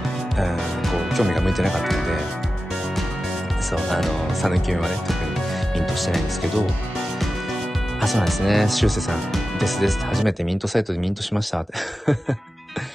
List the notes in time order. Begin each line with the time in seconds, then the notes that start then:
Already playing: D3 F#3 B3 F#4
0.05 B2 D4 F#4 B4 D5, open hi-hat, high tom
0.18 B2, closed hi-hat
0.31 B1 B2 E4, kick, closed hi-hat
0.45 B2, closed hi-hat
0.58 B2 D4 F#4 A#4 B4 D5, open hi-hat
0.71 F#2 B2, closed hi-hat
0.84 B1 D3 B4, kick, snare, clap, closed hi-hat
0.98 F#3, closed hi-hat
1.11 B2 D4 F#4 B4 D5, open hi-hat, high tom
1.24 B2, closed hi-hat
1.38 B1 B2 B4, kick, closed hi-hat
1.51 B2, closed hi-hat
1.64 B2 D4 F#4 B4 D5, open hi-hat, high tom
1.77 F#2 B2, closed hi-hat
1.91 B1 D3, kick, snare, clap, closed hi-hat
2.04 F#3, closed hi-hat
2.17 B2 D4 F#4 B4 D5, open hi-hat
2.31 B2, closed hi-hat
2.43 F#1 F#2 C#3 A#3 F#4, kick, closed hi-hat
2.57 F#2, closed hi-hat
2.70 F#2 C#4 F#4 A#4 C#5, open hi-hat
2.84 F#2 C#3, closed hi-hat
2.97 F#1 A#2 A#4, kick, snare, clap, closed hi-hat
3.10 C#3, closed hi-hat
3.24 F#2 C#4 F#4 A#4 C#5, open hi-hat
3.37 F#2, closed hi-hat
3.50 F#1 F#2 A#4, kick, closed hi-hat
3.63 F#2, closed hi-hat
3.77 F#2 C#4 F#4 A#4 C#5, open hi-hat
3.90 F#2 C#3, closed hi-hat
4.03 F#1 A#2, kick, snare, clap, closed hi-hat
4.16 C#3, closed hi-hat
4.30 F#2 C#4 F#4 A#4 C#5, open hi-hat, high tom
4.43 F#2, closed hi-hat
4.56 F#1 F#2, kick, closed hi-hat
4.70 F#2, closed hi-hat
4.83 F#2 C#4 F#4 A#4 C#5, open hi-hat
4.96 F#2 C#3, closed hi-hat
5.09 F#1 A#2 B4, kick, snare, clap, closed hi-hat
5.23 C#3, closed hi-hat
5.36 F#2 C#4 F#4 A#4 C#5, open hi-hat, high tom
5.49 F#2, closed hi-hat
5.63 F#1 F#2, kick, closed hi-hat
5.76 F#2, closed hi-hat
5.89 F#2 C#3 C#4 F#4 A#4 E5, open hi-hat, high tom
6.02 F#2 A#2, closed hi-hat
6.15 F#1 A#2, kick, snare, clap, closed hi-hat
6.29 F#2 C#4 F#4 A#4 C#5, closed hi-hat
6.42 F#2 D4 F#4 B4 E5, open hi-hat
6.55 F#2, closed hi-hat
6.69 B1 B2 D3 B3, kick, closed hi-hat, crash
6.82 B2, closed hi-hat
6.95 B2 D4 F#4 A#4 B4 D5, open hi-hat
7.09 F#2 B2, closed hi-hat
7.21 B1 D3 B4, kick, snare, clap, closed hi-hat
7.35 F#3, closed hi-hat
7.48 B2 D4 F#4 B4 D5, open hi-hat
7.62 B2, closed hi-hat
7.75 B1 B2 B4, kick, closed hi-hat
7.88 B2, closed hi-hat
8.01 B2 D4 F#4 B4 D5, open hi-hat
8.15 F#2 B2, closed hi-hat
8.27 B1 D3, kick, snare, clap, closed hi-hat
8.41 F#3, closed hi-hat
8.54 B2 D4 F#4 B4 D5, open hi-hat, high tom
8.68 B2, closed hi-hat
8.81 B1 B2 E4, kick, closed hi-hat
8.94 B2, closed hi-hat
9.08 B2 D4 F#4 A#4 B4 D5, open hi-hat
9.21 F#2 B2, closed hi-hat
9.34 B1 D3 B4, kick, snare, clap, closed hi-hat
9.48 F#3, closed hi-hat
9.60 B2 D4 F#4 B4 D5, open hi-hat, high tom
9.74 B2, closed hi-hat
9.87 B1 B2 B4, kick, closed hi-hat
10.01 B2, closed hi-hat
10.14 B2 D4 F#4 B4 D5, open hi-hat, high tom